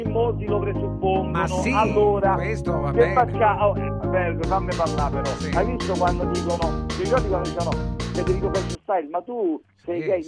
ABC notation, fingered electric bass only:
X:1
M:4/4
L:1/16
Q:"Swing 16ths" 1/4=110
K:Ab
V:1 name="Fingered electric bass" clef=bass
A,,,3 A,,,4 E,,3 E,,3 C,,3 | D,,3 D,,4 A,,,3 A,,,3 A,,,3 | B,,,3 B,,,4 F,,3 F,,3 F,,3 | E,,3 E,,4 B,,,3 B,,,2 C,,2 B,,,2 |]